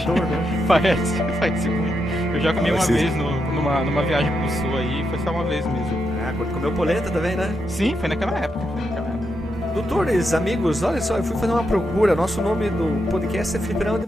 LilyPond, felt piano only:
\new Staff \with { instrumentName = "Felt piano" } { \time 4/4 \key d \minor \tempo 4 = 87 \tuplet 3/2 { d,8 a8 a,8 f'8 a8 d''8 a,8 a8 a,8 f'8 a8 d''8 } | \tuplet 3/2 { d,8 g8 c8 e'8 g8 c''8 d,8 g8 c8 e'8 g8 c''8 } | \tuplet 3/2 { d,8 a8 a,8 f'8 a8 d''8 a,8 a8 a,8 f'8 a8 d''8 } | d,16 bes16 <g' e''>16 bes,8 bes16 <g' e''>16 bes,16 d,16 bes16 <g' e''>16 bes,8 bes16 <g' e''>16 bes,16 |
d,16 a16 <f' d''>16 a,8 a16 <f' d''>16 a,16 a16 a,16 <f' d''>16 a8 a,16 <f' d''>16 a16 | }